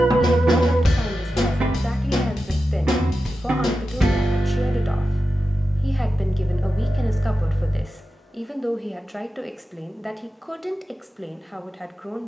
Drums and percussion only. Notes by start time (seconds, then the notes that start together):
0.10 mid tom
0.23 snare
0.48 snare
0.61 snare
0.85 kick, crash
0.99 kick
1.36 snare, closed hi-hat
1.74 kick, open hi-hat
2.12 snare, closed hi-hat
2.37 open hi-hat
2.50 kick, open hi-hat
2.88 snare, closed hi-hat
3.12 open hi-hat
3.25 kick, open hi-hat
3.64 snare, closed hi-hat
3.88 open hi-hat
4.01 kick, crash
4.26 cymbal swell